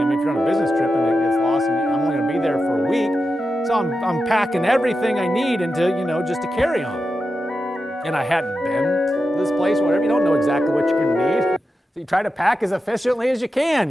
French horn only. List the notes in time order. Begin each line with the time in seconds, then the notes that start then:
Already playing: D4
0.33 E4
1.83 D4
2.34 C#4
3.39 A#3
4.55 B3
8.62 C#4
9.16 D4
10.66 E4
11.16 F#4